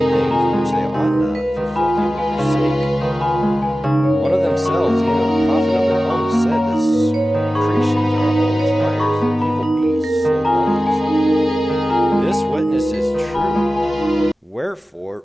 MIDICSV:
0, 0, Header, 1, 7, 480
1, 0, Start_track
1, 0, Tempo, 413793
1, 1321, Time_signature, 7, 3, 24, 8
1, 16612, End_track
2, 0, Start_track
2, 0, Title_t, "Celesta"
2, 0, Program_c, 0, 8
2, 361, Note_on_c, 0, 82, 73
2, 673, Note_off_c, 0, 82, 0
2, 841, Note_on_c, 0, 80, 73
2, 1153, Note_off_c, 0, 80, 0
2, 2040, Note_on_c, 0, 83, 70
2, 2353, Note_off_c, 0, 83, 0
2, 2528, Note_on_c, 0, 80, 69
2, 2836, Note_off_c, 0, 80, 0
2, 3725, Note_on_c, 0, 83, 70
2, 4035, Note_off_c, 0, 83, 0
2, 4204, Note_on_c, 0, 80, 64
2, 4514, Note_off_c, 0, 80, 0
2, 5399, Note_on_c, 0, 85, 75
2, 5712, Note_off_c, 0, 85, 0
2, 5885, Note_on_c, 0, 82, 71
2, 6195, Note_off_c, 0, 82, 0
2, 7077, Note_on_c, 0, 85, 71
2, 7392, Note_off_c, 0, 85, 0
2, 7559, Note_on_c, 0, 82, 74
2, 7873, Note_off_c, 0, 82, 0
2, 8762, Note_on_c, 0, 85, 76
2, 9074, Note_off_c, 0, 85, 0
2, 9243, Note_on_c, 0, 83, 67
2, 9554, Note_off_c, 0, 83, 0
2, 10441, Note_on_c, 0, 85, 78
2, 10753, Note_off_c, 0, 85, 0
2, 10924, Note_on_c, 0, 83, 80
2, 11234, Note_off_c, 0, 83, 0
2, 12117, Note_on_c, 0, 82, 80
2, 12432, Note_off_c, 0, 82, 0
2, 12605, Note_on_c, 0, 80, 77
2, 12915, Note_off_c, 0, 80, 0
2, 13803, Note_on_c, 0, 82, 73
2, 14114, Note_off_c, 0, 82, 0
2, 14282, Note_on_c, 0, 80, 68
2, 14594, Note_off_c, 0, 80, 0
2, 15480, Note_on_c, 0, 83, 69
2, 15793, Note_off_c, 0, 83, 0
2, 15963, Note_on_c, 0, 80, 61
2, 16274, Note_off_c, 0, 80, 0
2, 16612, End_track
3, 0, Start_track
3, 0, Title_t, "Marimba"
3, 0, Program_c, 1, 12
3, 358, Note_on_c, 1, 80, 86
3, 672, Note_off_c, 1, 80, 0
3, 836, Note_on_c, 1, 70, 60
3, 1151, Note_off_c, 1, 70, 0
3, 1317, Note_on_c, 1, 71, 86
3, 1632, Note_off_c, 1, 71, 0
3, 2037, Note_on_c, 1, 80, 93
3, 2352, Note_off_c, 1, 80, 0
3, 2518, Note_on_c, 1, 71, 71
3, 2832, Note_off_c, 1, 71, 0
3, 2998, Note_on_c, 1, 71, 86
3, 3312, Note_off_c, 1, 71, 0
3, 3714, Note_on_c, 1, 80, 86
3, 4031, Note_off_c, 1, 80, 0
3, 4203, Note_on_c, 1, 71, 69
3, 4514, Note_off_c, 1, 71, 0
3, 4680, Note_on_c, 1, 73, 86
3, 4993, Note_off_c, 1, 73, 0
3, 5411, Note_on_c, 1, 85, 85
3, 5717, Note_off_c, 1, 85, 0
3, 5884, Note_on_c, 1, 73, 65
3, 6194, Note_off_c, 1, 73, 0
3, 6370, Note_on_c, 1, 73, 85
3, 6676, Note_off_c, 1, 73, 0
3, 7081, Note_on_c, 1, 85, 83
3, 7393, Note_off_c, 1, 85, 0
3, 7561, Note_on_c, 1, 73, 71
3, 7873, Note_off_c, 1, 73, 0
3, 8042, Note_on_c, 1, 71, 96
3, 8354, Note_off_c, 1, 71, 0
3, 8766, Note_on_c, 1, 83, 91
3, 9075, Note_off_c, 1, 83, 0
3, 9247, Note_on_c, 1, 71, 73
3, 9555, Note_off_c, 1, 71, 0
3, 9721, Note_on_c, 1, 71, 95
3, 10033, Note_off_c, 1, 71, 0
3, 10438, Note_on_c, 1, 83, 89
3, 10752, Note_off_c, 1, 83, 0
3, 10929, Note_on_c, 1, 71, 69
3, 11236, Note_off_c, 1, 71, 0
3, 11400, Note_on_c, 1, 70, 97
3, 11713, Note_off_c, 1, 70, 0
3, 12122, Note_on_c, 1, 80, 98
3, 12433, Note_off_c, 1, 80, 0
3, 12606, Note_on_c, 1, 70, 67
3, 12915, Note_off_c, 1, 70, 0
3, 13092, Note_on_c, 1, 70, 100
3, 13397, Note_off_c, 1, 70, 0
3, 13809, Note_on_c, 1, 80, 88
3, 14116, Note_off_c, 1, 80, 0
3, 14291, Note_on_c, 1, 70, 71
3, 14597, Note_off_c, 1, 70, 0
3, 14767, Note_on_c, 1, 71, 85
3, 15075, Note_off_c, 1, 71, 0
3, 15482, Note_on_c, 1, 80, 85
3, 15794, Note_off_c, 1, 80, 0
3, 15965, Note_on_c, 1, 71, 58
3, 16275, Note_off_c, 1, 71, 0
3, 16438, Note_on_c, 1, 71, 78
3, 16612, Note_off_c, 1, 71, 0
3, 16612, End_track
4, 0, Start_track
4, 0, Title_t, "Violin section"
4, 0, Program_c, 2, 48
4, 0, Note_on_c, 2, 63, 82
4, 0, Note_on_c, 2, 68, 83
4, 1042, Note_off_c, 2, 68, 0
4, 1045, Note_off_c, 2, 63, 0
4, 1326, Note_on_c, 2, 71, 72
4, 1328, Note_on_c, 2, 65, 67
4, 4397, Note_off_c, 2, 71, 0
4, 4398, Note_off_c, 2, 65, 0
4, 4686, Note_on_c, 2, 70, 71
4, 4692, Note_on_c, 2, 66, 71
4, 7757, Note_off_c, 2, 70, 0
4, 7761, Note_off_c, 2, 66, 0
4, 8033, Note_on_c, 2, 71, 70
4, 8039, Note_on_c, 2, 63, 81
4, 11111, Note_off_c, 2, 71, 0
4, 11114, Note_off_c, 2, 63, 0
4, 11408, Note_on_c, 2, 63, 78
4, 11409, Note_on_c, 2, 68, 85
4, 14478, Note_off_c, 2, 63, 0
4, 14479, Note_off_c, 2, 68, 0
4, 14773, Note_on_c, 2, 65, 70
4, 14773, Note_on_c, 2, 71, 70
4, 16612, Note_off_c, 2, 65, 0
4, 16612, Note_off_c, 2, 71, 0
4, 16612, End_track
5, 0, Start_track
5, 0, Title_t, "Vibraphone"
5, 0, Program_c, 3, 11
5, 0, Note_on_c, 3, 70, 81
5, 197, Note_off_c, 3, 70, 0
5, 369, Note_on_c, 3, 65, 64
5, 676, Note_off_c, 3, 65, 0
5, 1094, Note_on_c, 3, 63, 73
5, 1398, Note_off_c, 3, 63, 0
5, 1566, Note_on_c, 3, 71, 81
5, 1875, Note_off_c, 3, 71, 0
5, 2045, Note_on_c, 3, 65, 64
5, 2355, Note_off_c, 3, 65, 0
5, 2765, Note_on_c, 3, 63, 63
5, 3075, Note_off_c, 3, 63, 0
5, 3249, Note_on_c, 3, 71, 81
5, 3556, Note_off_c, 3, 71, 0
5, 3726, Note_on_c, 3, 65, 58
5, 4035, Note_off_c, 3, 65, 0
5, 4452, Note_on_c, 3, 63, 73
5, 4757, Note_off_c, 3, 63, 0
5, 4930, Note_on_c, 3, 73, 77
5, 5236, Note_off_c, 3, 73, 0
5, 5413, Note_on_c, 3, 66, 60
5, 5718, Note_off_c, 3, 66, 0
5, 6125, Note_on_c, 3, 63, 70
5, 6435, Note_off_c, 3, 63, 0
5, 6604, Note_on_c, 3, 73, 84
5, 6914, Note_off_c, 3, 73, 0
5, 7079, Note_on_c, 3, 66, 62
5, 7393, Note_off_c, 3, 66, 0
5, 7805, Note_on_c, 3, 63, 76
5, 8115, Note_off_c, 3, 63, 0
5, 8287, Note_on_c, 3, 73, 86
5, 8595, Note_off_c, 3, 73, 0
5, 8764, Note_on_c, 3, 68, 75
5, 9074, Note_off_c, 3, 68, 0
5, 9488, Note_on_c, 3, 63, 77
5, 9796, Note_off_c, 3, 63, 0
5, 9971, Note_on_c, 3, 73, 85
5, 10277, Note_off_c, 3, 73, 0
5, 10446, Note_on_c, 3, 68, 70
5, 10755, Note_off_c, 3, 68, 0
5, 11166, Note_on_c, 3, 63, 71
5, 11475, Note_off_c, 3, 63, 0
5, 11643, Note_on_c, 3, 70, 98
5, 11954, Note_off_c, 3, 70, 0
5, 12128, Note_on_c, 3, 65, 64
5, 12436, Note_off_c, 3, 65, 0
5, 12844, Note_on_c, 3, 63, 77
5, 13154, Note_off_c, 3, 63, 0
5, 13325, Note_on_c, 3, 70, 93
5, 13635, Note_off_c, 3, 70, 0
5, 13807, Note_on_c, 3, 65, 68
5, 14115, Note_off_c, 3, 65, 0
5, 14530, Note_on_c, 3, 63, 70
5, 14836, Note_off_c, 3, 63, 0
5, 15009, Note_on_c, 3, 71, 87
5, 15316, Note_off_c, 3, 71, 0
5, 15491, Note_on_c, 3, 65, 61
5, 15797, Note_off_c, 3, 65, 0
5, 16215, Note_on_c, 3, 63, 66
5, 16518, Note_off_c, 3, 63, 0
5, 16612, End_track
6, 0, Start_track
6, 0, Title_t, "Harp"
6, 0, Program_c, 4, 46
6, 0, Note_on_c, 4, 48, 91
6, 0, Note_on_c, 4, 51, 83
6, 0, Note_on_c, 4, 56, 77
6, 124, Note_off_c, 4, 51, 0
6, 138, Note_on_c, 4, 51, 69
6, 597, Note_off_c, 4, 56, 0
6, 611, Note_on_c, 4, 56, 68
6, 1078, Note_off_c, 4, 48, 0
6, 1092, Note_on_c, 4, 48, 84
6, 1346, Note_off_c, 4, 48, 0
6, 1349, Note_off_c, 4, 51, 0
6, 1814, Note_on_c, 4, 51, 69
6, 2274, Note_off_c, 4, 56, 0
6, 2288, Note_on_c, 4, 56, 66
6, 2766, Note_on_c, 4, 49, 82
6, 3472, Note_off_c, 4, 51, 0
6, 3486, Note_on_c, 4, 51, 70
6, 3959, Note_off_c, 4, 56, 0
6, 3973, Note_on_c, 4, 56, 64
6, 4436, Note_off_c, 4, 49, 0
6, 4450, Note_on_c, 4, 49, 87
6, 4703, Note_off_c, 4, 51, 0
6, 4705, Note_off_c, 4, 49, 0
6, 4706, Note_off_c, 4, 56, 0
6, 5174, Note_on_c, 4, 51, 71
6, 5648, Note_on_c, 4, 58, 73
6, 6833, Note_off_c, 4, 51, 0
6, 6847, Note_on_c, 4, 51, 69
6, 7317, Note_off_c, 4, 58, 0
6, 7331, Note_on_c, 4, 58, 74
6, 8063, Note_off_c, 4, 51, 0
6, 8065, Note_off_c, 4, 58, 0
6, 8520, Note_on_c, 4, 51, 74
6, 9003, Note_on_c, 4, 59, 73
6, 10194, Note_off_c, 4, 51, 0
6, 10208, Note_on_c, 4, 51, 81
6, 10678, Note_off_c, 4, 59, 0
6, 10692, Note_on_c, 4, 59, 80
6, 11424, Note_off_c, 4, 51, 0
6, 11426, Note_off_c, 4, 59, 0
6, 11884, Note_on_c, 4, 51, 77
6, 12373, Note_on_c, 4, 56, 72
6, 13550, Note_off_c, 4, 51, 0
6, 13564, Note_on_c, 4, 51, 75
6, 14038, Note_off_c, 4, 56, 0
6, 14052, Note_on_c, 4, 56, 69
6, 14782, Note_off_c, 4, 51, 0
6, 15247, Note_on_c, 4, 51, 61
6, 15708, Note_off_c, 4, 56, 0
6, 15722, Note_on_c, 4, 56, 69
6, 16612, Note_off_c, 4, 51, 0
6, 16612, Note_off_c, 4, 56, 0
6, 16612, End_track
7, 0, Start_track
7, 0, Title_t, "Bass clarinet"
7, 0, Program_c, 5, 71
7, 0, Note_on_c, 5, 41, 93
7, 1179, Note_off_c, 5, 41, 0
7, 1329, Note_on_c, 5, 37, 66
7, 4543, Note_off_c, 5, 37, 0
7, 4680, Note_on_c, 5, 42, 79
7, 7898, Note_off_c, 5, 42, 0
7, 8039, Note_on_c, 5, 44, 84
7, 11258, Note_off_c, 5, 44, 0
7, 11407, Note_on_c, 5, 41, 78
7, 14622, Note_off_c, 5, 41, 0
7, 14756, Note_on_c, 5, 37, 81
7, 16612, Note_off_c, 5, 37, 0
7, 16612, End_track
0, 0, End_of_file